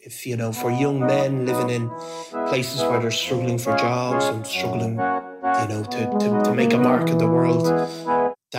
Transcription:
0.55 0.89 B2 soft
1.00 1.21 F#3 medium
1.00 1.21 B3 soft
1.00 1.22 D#4 medium
1.45 1.66 F#3 medium
1.45 1.66 B3 soft
1.45 1.66 D#4 soft
1.88 2.22 E3 soft
2.33 2.53 G#3 medium
2.33 2.54 B3 medium
2.33 2.54 E4 medium
2.78 2.98 G#3 medium
2.78 2.98 B3 soft
2.78 2.98 E4 medium
3.23 3.55 F2 soft
3.66 3.86 G#3 medium
3.66 3.86 C#4 medium
3.66 3.86 F4 medium
4.09 4.29 G#3 medium
4.09 4.30 C#4 medium
4.09 4.30 F4 medium
4.53 4.86 F#2 medium
4.98 5.18 A#3 medium
4.98 5.18 C#4 medium
4.98 5.18 F#4 medium
5.43 5.63 A#3 medium
5.43 5.63 C#4 medium
5.43 5.63 F#4 medium
5.86 6.20 B2 medium
6.12 6.52 G#3 medium
6.31 6.51 F#3 medium
6.31 6.52 B3 medium
6.31 6.52 D#4 medium
6.56 6.78 A#3 medium
6.75 6.96 F#3 medium
6.75 6.96 B3 soft
6.75 6.99 B3 medium
6.75 6.97 D#4 medium
6.98 7.86 E3 medium
7.20 7.53 E3 medium
7.64 7.84 E3 medium
7.64 7.84 G#3 medium
7.64 7.84 B3 medium
8.06 8.26 E3 medium
8.06 8.27 G#3 medium
8.06 8.27 B3 medium

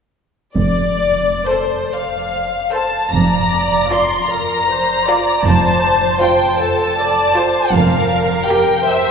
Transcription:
0.55 1.70 F1 soft
0.55 1.70 F2 soft
0.55 1.44 D5 medium
1.48 1.83 A4 soft
1.48 1.94 C5 soft
1.48 1.83 C5 soft
1.94 2.74 F5 soft
2.72 3.02 A4 soft
2.72 3.02 C5 soft
2.72 3.11 A5 medium
3.12 4.09 F1 soft
3.12 4.09 F2 soft
3.12 4.26 D5 soft
3.12 3.92 A#5 medium
3.91 4.20 F4 soft
3.91 4.20 D5 soft
3.91 4.29 C6 medium
4.29 4.68 A#4 soft
4.29 5.46 A#5 medium
4.69 5.08 C5 soft
5.06 5.37 F4 soft
5.06 5.46 D5 soft
5.06 5.37 D5 soft
5.46 6.39 F1 medium
5.46 6.39 F2 soft
5.46 6.60 C5 soft
5.46 6.21 A5 medium
6.21 6.51 F4 soft
6.21 6.51 C5 soft
6.21 6.59 G5 medium
6.59 6.98 A4 soft
6.59 7.72 A5 medium
6.98 7.36 D5 soft
7.36 7.64 F4 soft
7.36 7.63 C5 soft
7.36 7.73 C5 soft
7.73 8.64 F1 medium
7.73 8.64 F2 medium
7.73 8.85 A#4 medium
7.73 8.47 F5 medium
8.47 8.76 G4 soft
8.47 8.76 A#4 soft
8.47 8.85 G5 medium
8.86 9.11 C5 medium
8.86 9.11 E5 medium

